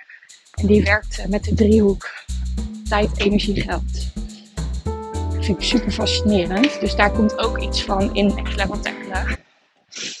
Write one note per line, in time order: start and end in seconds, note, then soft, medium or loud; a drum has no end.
0.30 cabasa soft
0.46 cabasa soft
0.57 0.94 E2 medium
0.57 cabasa medium
0.74 cabasa soft
0.87 cabasa soft
1.02 1.37 E1 medium
1.02 cabasa soft
1.15 cabasa medium
1.32 cabasa soft
1.43 1.80 E2 medium
1.43 cabasa soft
1.60 cabasa soft
1.72 cabasa medium
1.88 1.96 E1 medium
1.88 cabasa soft
2.01 cabasa soft
2.17 cabasa soft
2.29 2.66 B1 medium
2.29 cabasa medium
2.46 cabasa soft
2.58 high conga medium
2.58 cabasa soft
2.74 cabasa soft
2.86 3.23 B1 medium
2.86 cabasa medium
3.02 low conga medium
3.02 cabasa soft
3.15 cabasa soft
3.31 3.66 F#1 medium
3.31 cabasa soft
3.43 high conga medium
3.43 cabasa medium
3.60 cabasa soft
3.71 4.08 B1 medium
3.71 cabasa soft
3.88 cabasa soft
4.01 cabasa medium
4.16 4.25 F#1 medium
4.16 high conga medium
4.16 cabasa soft
4.29 cabasa soft
4.45 cabasa soft
4.57 4.78 B1 medium
4.57 low conga medium
4.57 cabasa medium
4.74 cabasa soft
4.86 5.75 A4 medium
4.86 kick loud
4.86 high conga medium
4.86 cabasa soft
5.03 cabasa soft
5.13 5.51 E2 medium
5.13 5.54 G3 medium
5.13 5.55 D4 medium
5.13 5.55 E4 medium
5.13 5.56 F#4 medium
5.13 5.56 A4 loud
5.13 cabasa medium
5.31 cabasa soft
5.43 cabasa soft
5.58 5.94 E1 medium
5.58 5.96 G3 medium
5.58 5.97 D4 medium
5.58 5.97 E4 medium
5.58 5.98 F#4 medium
5.58 5.98 B4 medium
5.58 cabasa soft
5.71 5.78 B4 medium
5.71 finger snap medium
5.71 high conga medium
5.71 cabasa medium
5.88 kick medium
5.88 cabasa soft
5.98 6.37 E2 medium
5.98 6.53 G3 medium
5.98 6.54 D4 medium
5.98 6.54 E4 medium
5.98 6.55 F#4 medium
5.98 6.59 B4 medium
5.98 6.55 B4 medium
5.98 cabasa soft
6.17 cabasa soft
6.29 kick loud
6.29 cabasa medium
6.45 6.53 E1 medium
6.45 high conga medium
6.45 cabasa soft
6.56 6.97 G3 medium
6.56 6.98 D4 medium
6.56 6.98 E4 medium
6.56 6.99 F#4 medium
6.56 6.99 A4 medium
6.56 7.16 D5 loud
6.56 finger snap medium
6.56 cabasa soft
6.74 cabasa soft
6.86 7.23 B1 medium
6.86 cabasa medium
7.00 7.39 A3 medium
7.00 7.40 C4 medium
7.00 7.40 D#4 medium
7.00 7.41 G4 medium
7.00 7.41 B4 medium
7.00 cabasa soft
7.14 7.67 C5 medium
7.14 kick loud
7.14 high conga medium
7.14 cabasa soft
7.31 cabasa soft
7.41 7.80 B1 medium
7.41 7.83 A3 medium
7.41 7.83 C4 medium
7.41 7.84 D#4 medium
7.41 7.84 G4 medium
7.41 7.85 B4 loud
7.41 cabasa medium
7.60 cabasa soft
7.72 cabasa soft
7.86 8.23 F#1 medium
7.86 8.25 A3 medium
7.86 8.25 C4 medium
7.86 8.26 D#4 medium
7.86 8.26 G4 medium
7.86 8.27 C5 medium
7.86 cabasa soft
8.00 kick loud
8.00 high conga medium
8.00 cabasa medium
8.17 cabasa soft
8.27 8.66 B1 medium
8.27 8.82 A3 medium
8.27 8.82 C4 medium
8.27 8.83 D#4 medium
8.27 8.83 G4 medium
8.27 8.84 C5 medium
8.27 cabasa soft
8.46 cabasa soft
8.58 cabasa medium
8.73 8.82 F#1 medium
8.73 muted conga soft
8.73 high conga medium
8.73 cabasa soft
8.84 9.26 A3 medium
8.84 9.26 C4 medium
8.84 9.27 D#4 medium
8.84 9.27 G4 medium
8.84 9.28 B4 medium
8.84 finger snap medium
8.84 cabasa soft
9.03 cabasa soft
9.14 9.36 C2 medium
9.14 cabasa medium
9.29 9.36 A3 medium
9.29 9.36 C4 medium
9.29 9.36 E4 medium
9.29 9.36 G4 medium
9.29 9.36 C5 medium
9.29 muted conga medium
9.29 cabasa soft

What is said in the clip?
En die werkt met de driehoek tijd, energie, geld. Dat vind ik super fascinerend. Dus daar komt ook iets van in Next Level Tackelen.